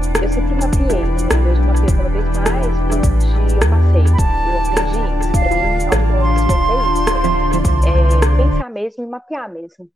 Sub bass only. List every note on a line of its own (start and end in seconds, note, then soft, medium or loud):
0.00 0.70 E1 medium
0.73 0.99 E1 medium
1.01 1.27 E1 medium
1.30 1.85 B1 medium
1.88 3.01 E1 medium
3.03 3.62 A1 loud
3.60 4.16 E2 medium
4.19 5.32 D1 medium
5.34 5.60 D1 medium
5.63 5.89 D1 medium
5.92 6.47 A1 medium
6.49 7.62 D1 loud
7.65 7.91 C2 medium
7.94 8.49 C2 loud
8.51 8.63 D1 medium